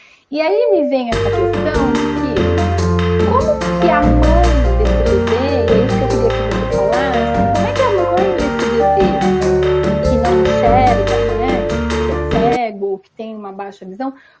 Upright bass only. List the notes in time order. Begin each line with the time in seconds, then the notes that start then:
1.12 G1
1.74 D2
2.37 F2
3.40 C2
4.02 A#1
5.06 F2
5.69 A1
6.72 D2
7.35 G1
8.39 D2
9.01 D2
10.04 D2
10.45 A1
10.66 G1
11.70 D2
12.32 C2